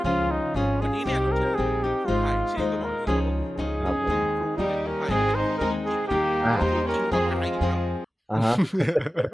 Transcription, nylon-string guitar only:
X:1
M:2/4
L:1/8
Q:"Swing" 1/4=119
K:Ab
V:1 name="Nylon-string guitar"
[D,F,DFA]2 [F,DFA] [DFA] | [C,G,CEG]2 [G,CEG] [CEG] | [A,EFc]2 [A,EFc]2 | [D,F,DEA]2 [F,DEA] [DEA] |
[E,A,CEA]2 [G,B,EG]2 | [A,,E,A,CEA]2 [A,CEA]2 | [E,G,B,EG]2 [G,B,EG]2 | [F,CFA]2 [F,CFA]2 |]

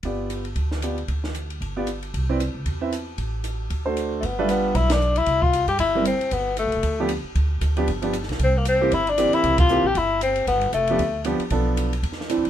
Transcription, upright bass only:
X:1
M:4/4
L:1/8
Q:"Swing" 1/4=230
K:Gmix
V:1 name="Upright bass" clef=bass
G,,,4 D,,4 | D,,4 G,,,4 | C,,3 ^C,, E,,4 | A,,,4 D,,4 |
G,,,4 B,,,4 | C,,3 G,, G,,,3 z | G,,,2- (3G,,, B,,, F,,, D,,3 z | D,,2 D,,2 G,,,3 B,,, |
C,,4 G,,,3 z | C,,3 _B,,, G,,,4 | G,,,2 F,,,2 D,,3 z | B,,,4 E,,2- (3E,, D,, _B,,, |]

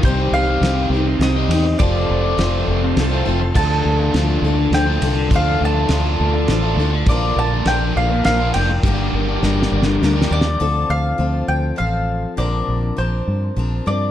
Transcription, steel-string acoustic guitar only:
X:1
M:3/4
L:1/8
Q:1/4=102
K:Dphr
V:1 name="Steel-string acoustic guitar"
[C,G,CEG]2 [G,CEG] [CEG] [G,CEG] [CEG] | [F,CFA]2 [F,CFA]2 [F,CFA] [CFA] | [D,F,DFA]2 [F,DFA] [DFA] [F,DFA] [DFA] | [D,F,DFA]2 [F,DFA]2 [F,DFA] [DFA] |
[B,,D,F,B,DB]2 [F,B,DB]2 [F,B,DB]2 | [G,,D,G,B,DB]2 [G,B,DB]2 [G,B,DB]2 | [D,F,CFA]2 [F,CFA]2 [F,CFA]2 | [B,,D,F,CDB]2 [F,CDB]2 [F,CDB] [F,CDB] |]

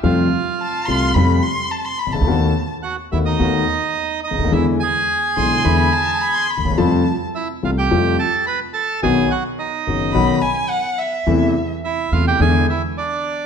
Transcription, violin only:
X:1
M:4/4
L:1/16
Q:1/4=107
K:Flyd
V:1 name="Violin"
z4 a2 c'2 b2 c'2 a c' b a- | a3 z12 z | z6 c'2 b2 a2 b c' b2 | a3 z12 z |
z8 b2 ^g2 ^f2 e2- | e3 z12 z |]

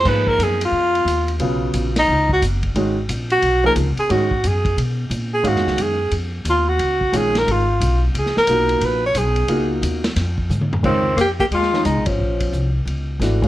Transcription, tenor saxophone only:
X:1
M:4/4
L:1/8
Q:"Swing" 1/4=178
K:G#dor
V:1 name="Tenor saxophone"
B A G E4- E | z3 D2 F z2 | z3 F2 A z G | F2 G2 z3 G |
F2 G2 z2 E F- | F2 G A E3 z | G A3 B c G2- | G z6 z |
[K:Cphr] C2 G G F2 E D- | D3 z4 z |]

